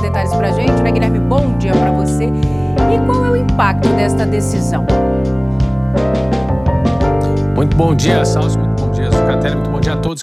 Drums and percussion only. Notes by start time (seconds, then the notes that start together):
0.33 closed hi-hat
0.68 kick, closed hi-hat
1.03 closed hi-hat
1.38 kick, snare, closed hi-hat
1.73 snare, closed hi-hat
2.08 closed hi-hat
2.43 kick, closed hi-hat
2.78 kick, closed hi-hat
3.14 closed hi-hat
3.49 kick, closed hi-hat
3.83 snare, closed hi-hat
4.19 closed hi-hat
4.55 closed hi-hat
4.89 kick, closed hi-hat
5.25 closed hi-hat
5.60 kick, snare, closed hi-hat
5.96 snare
6.14 snare
6.32 snare
6.49 mid tom
6.66 floor tom
6.85 snare
7.01 kick, closed hi-hat
7.37 closed hi-hat
7.72 kick, closed hi-hat
8.06 snare, closed hi-hat
8.42 closed hi-hat
8.78 closed hi-hat
9.12 kick, closed hi-hat
9.48 closed hi-hat
9.82 kick, snare, closed hi-hat